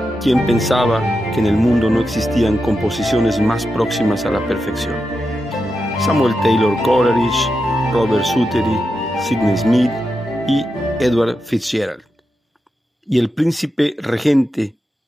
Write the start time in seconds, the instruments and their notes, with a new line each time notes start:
Already playing: double bass section D2, cello section D2, viola section D3 F3, bassoon F3, violin section A3 F4 D5, french horn section A3, clarinet A4, flute section F6
0.12 french horn section G3
0.34 double bass section G1, cello section G2, timpani D3, french horn section G3, violin section G4 A#4, viola section G4, flute section G5
0.57 double bass section F1, cello section F2, french horn section F3, viola section F4, violin section A4, flute section F5
0.78 double bass section A1, cello section A2, french horn section A3, violin section F4 D5, viola section A4, flute section A5
0.99 double bass section G1, cello section G2, french horn section G3, viola section G4, flute section G5
1.03 violin section A#4
1.21 double bass section F1, cello section F2, french horn section F3, viola section F4, violin section A4, flute section F5
1.44 double bass section E1, cello section E2, french horn section E3, viola section E4, violin section G4, flute section E5
1.65 cello section D2, double bass section D2, french horn section D3, viola section D4, violin section F4 A4, flute section D5
1.88 cello section C2, double bass section C2, french horn section C3, viola section C4, violin section E4, flute section C5
2.10 double bass section D2, cello section D2, french horn section D3, viola section D4, violin section F4, flute section D5
2.55 violin section D5
2.75 double bass section F1, cello section F2, french horn section F3, viola section F4, violin section A4, flute section F5
2.96 double bass section A#1, cello section A#2, viola section A#3 F4, french horn section A#3 D4, violin section G4 C5, flute section E5
3.17 viola section A#3 F4, violin section F4, flute section D5
3.38 double bass section A#1, cello section A#2, viola section A#3 F4, violin section A#4, flute section G5
3.61 viola section A#3 F4, violin section A4, flute section F5
3.81 double bass section A#1, cello section A#2, viola section A#3 F4, violin section G4, flute section E5
4.03 viola section A#3 F4, violin section F4, flute section D5
4.24 double bass section D2, cello section D3, viola section A#3 D4, violin section E4 F4, flute section C5
4.46 viola section A#3 D4, violin section D4, flute section A#4
4.66 double bass section D2, cello section D3, viola section A#3 D4, violin section F4, flute section D5
4.88 viola section A#3 D4
5.09 double bass section D2, cello section D3, viola section A#3 D4, violin section F5
5.31 viola section A#3 D4
5.51 double bass section G1, cello section G2, viola section G3 D4, french horn section A#3 D4, violin section C5 E5, flute section A5
5.62 viola section A#3 G4
5.72 viola section G3 D4, violin section A#4, flute section G5
5.84 viola section A#3 G4
5.93 double bass section G1, cello section G2, viola section G3 D4, violin section D5 E5, flute section C6
6.05 viola section A#3 G4
6.16 viola section G3 D4, violin section D5, flute section A#5
6.26 viola section A#3 G4
6.35 double bass section G1, cello section G2, viola section G3 D4, violin section C5, flute section A5
6.47 viola section A#3 G4
6.56 viola section G3 D4, violin section A#4, flute section G5
6.69 viola section A#3 G4
6.77 double bass section C2, cello section C3, viola section A#3 E4, french horn section C4 E4, violin section A#4 E5, flute section A#5
6.89 viola section C4 G4
6.98 viola section A#3 E4, violin section C5, flute section A5
7.10 viola section C4 G4
7.19 double bass section C2, cello section C3, viola section A#3 E4, violin section G4 E5, flute section C6
7.31 viola section C4 G4
7.40 viola section A#3 E4, violin section D5, flute section A#5
7.51 viola section C4 G4
7.61 double bass section C2, cello section C3, viola section A#3 E4, violin section C5 E5, flute section A5
7.73 viola section C4 G4
7.83 viola section A#3 E4, violin section A#4, flute section G5
7.95 viola section C4 G4
8.04 double bass section F1, cello section F2, viola section A3 F4, french horn section C4 F4, violin section C5 D5, flute section A5
8.16 viola section C4 A4
8.26 viola section A3 F4, violin section A#4, flute section G5
8.38 viola section C4 A4
8.48 double bass section F1, cello section F2, viola section A3 F4, violin section C5 D5, flute section A#5
8.60 viola section C4 A4
8.71 viola section A3 F4, violin section C5, flute section A5
8.81 viola section C4 A4
8.91 double bass section G1, cello section G2, viola section A#3 D4, french horn section D4 G4, violin section A#4 D5, flute section A#5
9.02 viola section G3 A#3
9.13 viola section A#3 D4, violin section A#4, flute section G5
9.25 viola section G3 A#3
9.35 double bass section A1, cello section A2, viola section D3 D4, french horn section D4 F4, violin section G4 A4, flute section E5
9.46 viola section F3 F4
9.57 viola section D3 D4, violin section F4, flute section D5
9.69 viola section F3 F4
9.80 double bass section A1, cello section A2, viola section D3 D4, violin section G4, flute section E5
9.91 viola section F3 F4
10.02 viola section D3 D4, violin section F4, flute section D5
10.15 viola section F3 F4
10.26 double bass section A1, cello section A2, viola section A3 C#4, french horn section C#4 G4, violin section G4 C#5, flute section E5
10.38 viola section G3 E4
10.50 viola section A3 C#4
10.62 viola section G3 E4
10.74 double bass section D2, cello section D2, timpani D3, viola section F3 D4, french horn section D4 F4, violin section D4 D5, flute section D5